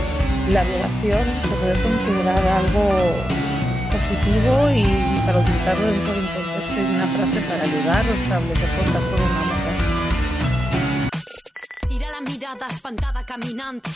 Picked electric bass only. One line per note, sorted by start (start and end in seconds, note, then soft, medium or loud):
0.00 0.18 D2 medium
0.20 0.49 C2 loud
0.51 0.80 B1 medium
0.81 1.10 B1 medium
1.13 1.42 D2 loud
1.44 1.73 B1 medium
1.75 2.33 F#2 loud
2.37 2.66 E2 loud
2.68 2.97 D2 medium
2.99 3.28 B1 medium
3.30 3.59 C#2 medium
3.61 3.89 B1 medium
3.92 4.21 D2 loud
4.23 4.51 A1 medium
4.53 4.82 A1 medium
4.84 5.13 C2 loud
5.15 5.44 A1 medium
5.47 6.05 E2 medium
7.94 8.23 B1 medium
8.25 8.54 B1 medium
8.56 8.85 D2 loud
8.87 9.16 B1 medium
9.18 9.76 F#2 medium
9.79 10.08 E2 medium
10.11 10.40 D2 medium
10.41 10.70 B1 medium
10.72 11.01 C#2 medium
11.03 11.09 B1 medium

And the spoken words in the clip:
la violación se puede considerar algo positivo y para utilizarlo dentro de un contexto y de una frase para ligar o establecer contacto con una mujer? La mirada espantada caminant.